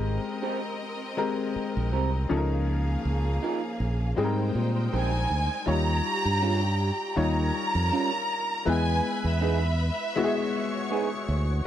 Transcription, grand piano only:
Already playing: G#3 C4 G4 A#4
1.17 G#3 C4 G4 A#4
2.29 F3 C#4 D#4 A4
2.37 A#4
4.16 G3 G#3 C4 G#4
4.24 A#4
5.66 G3 D#4 F4 C#5
7.16 G3 D#4 F4 C#5
8.65 G#3 B3 E4 B4
10.16 G#3 B3 E4 F#4
10.24 G#4

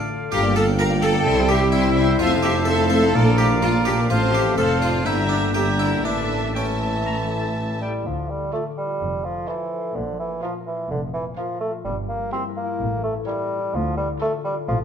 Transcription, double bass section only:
0.32 G1
1.27 C2
2.21 F2
3.15 A#1
4.11 A1
4.58 F1
5.06 G1
6.04 A1
8.06 D2
9.01 F1
9.96 A#1
10.91 F1
11.86 G1
12.81 A1
13.75 D2
14.69 A1

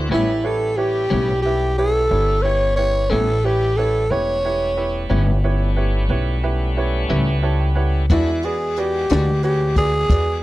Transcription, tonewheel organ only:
0.13 G3 B3 C#4 A4
4.11 G3 A3 B3 C#4
8.12 E3 G#3 D5 F#5

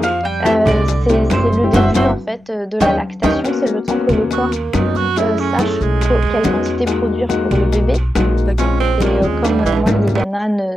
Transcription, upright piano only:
0.46 A3 C4 E4 G4
1.09 A3 C4 E4 G4
1.63 A3 C4 E4 G4
1.75 C4 E4 F#4
1.96 C4 E4 F#4
2.81 C#4 D#4 G4
3.24 C#4 D#4 G4
3.45 A#3 B3 C#4 F#4
3.88 A#3 B3 C#4 F#4
4.74 A#3 B3 C#4 F#4
5.17 A3 C#4 E4 G#4
5.59 A3 C#4 E4 G#4
6.44 B3 C#4 D#4 F#4
6.86 G#3 A#3 D#4 F#4
7.29 G#3 A#3 D#4 F#4
8.15 G#3 A#3 D#4 F#4
8.58 G#3 C4 C#4 F4
9.01 G#3 C4 C#4 F4
9.87 G3 A#3 C#4 E4

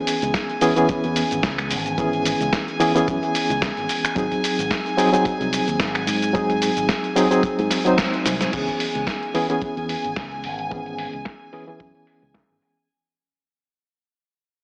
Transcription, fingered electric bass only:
0.22 C#2
0.89 muted fingered electric bass stroke
1.04 E2
1.32 G#1
1.43 C#2
1.71 G#1
2.41 C#2
3.08 F#2
3.50 C#2
3.77 G#1
4.16 G#1
4.59 G#1
5.25 muted fingered electric bass stroke
5.40 C2
5.67 D#2
5.80 G#1
6.07 G#2
6.77 G#1
7.59 G#2
8.26 C2
8.53 C#2
8.95 C#2
9.62 muted fingered electric bass stroke
9.77 E2
10.04 G#1
10.16 C#2
10.44 G#1
11.13 C#2
11.80 F#2
12.22 C#2
12.50 G#1

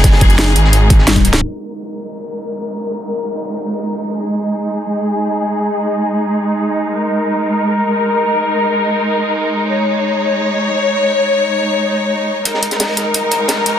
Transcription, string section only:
Already playing: G#3 D#4 G#4
1.42 G#3 D#4 A#4
4.18 G#4
6.94 A#4
9.70 C#5
12.46 G#3 D#4 A#4

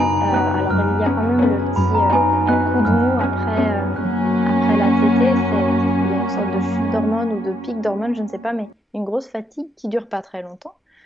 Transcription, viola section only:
Already playing: B3
0.34 B3
1.05 B3
1.41 B3
2.12 B3
2.49 B3
3.21 B3
3.58 B3
3.96 A#3

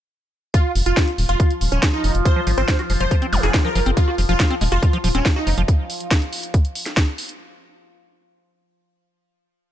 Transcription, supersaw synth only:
0.54 F4
0.86 F4
1.29 F4
1.72 C#4
1.93 D#4
2.25 C5
2.58 C5
3.00 C5
3.43 G#4
3.65 A#4
3.97 F4
4.29 F4
4.72 F4
5.15 C#4
5.36 D#4

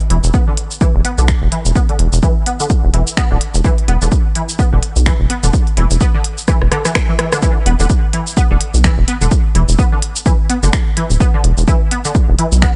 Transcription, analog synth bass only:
0.10 E1
0.24 E1
0.95 E1
1.18 B1
1.42 E1
1.65 E1
1.99 E1
2.13 E1
2.84 E1
2.94 E1
3.31 D1
3.54 E1
3.88 E1
4.02 E1
4.73 E1
4.96 B1
5.20 E1
5.43 E1
5.77 E1
5.91 E1
6.62 E1
7.66 E1
7.80 E1
8.51 E1
8.74 B1
8.98 E1
9.21 E1
9.55 E1
9.69 E1
10.63 F#1
11.10 D1
11.44 E1
11.58 E1
12.29 E1
12.52 B1

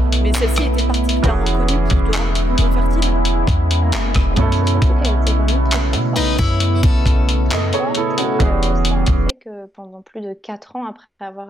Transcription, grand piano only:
Already playing: B2 B3 C#4 E4 A4
1.22 E3 B3 C#4 F#4
1.27 G#4
4.36 B2 B3 C#4 E4
4.40 A4
7.51 A4 D#5
7.74 G#4 C#5
7.96 E4 A4
8.18 C#4 F#4
8.39 E3 B3 C#4 F#4
8.43 G#4

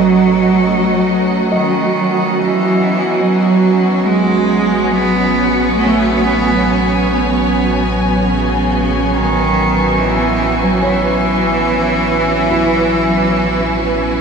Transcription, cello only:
Already playing: F#3
1.54 D#3
2.38 E3
3.20 F#3
4.05 G#3
4.91 B3
5.76 A3
6.18 B3
8.28 C#3
9.13 D#3
9.97 E3
10.61 F#3
10.83 E3

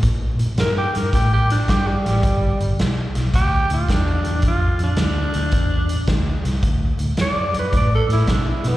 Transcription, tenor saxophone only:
0.60 A#4
0.78 G4
0.97 A#4
1.14 G4
1.33 G4
1.51 D4
1.70 G4
1.87 G3
3.35 G4
3.73 F4
3.92 D4
4.48 F4
4.84 D4
7.21 D5
7.59 B4
7.77 D5
7.95 A4
8.13 E4
8.31 D4
8.49 E4
8.68 B3

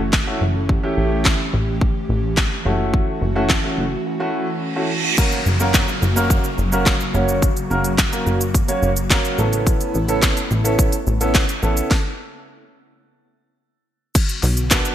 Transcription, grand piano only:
0.27 A3 C#4 E4 F#4
0.55 E4 A4
0.69 E4 G4
0.83 A3 C#4 E4 G4
2.65 A3 C#4 E4 F#4
3.35 A3 C#4 E4 F#4
3.64 A3 C#4 E4 F#4
4.06 E4 F#4
4.20 A3 C#4 E4 F#4
4.76 A3 C#4 E4 F#4
5.04 E4 F#4
5.18 A#3 C#4 F#4 A#4
5.60 A#3 C#4 F#4 A#4
6.16 A#3 C#4 F#4 A#4
6.72 A#3 C#4 F#4 A#4
7.14 A#3 C#4 F#4 C#5
7.70 A#3 C#4 F#4 A#4
8.12 A#3 C#4 F#4 A#4
8.68 A#3 C#4 F#4 C#5
9.10 A#3 C#4 F#4 A#4
9.38 B3 C#4 E4 A4
10.08 B3 C#4 E4 A4
10.64 B3 C#4 E4 A4
11.21 B3 C#4 E4 A4
11.63 B3 C#4 E4 A4
14.71 B3 D4 F#4 B4

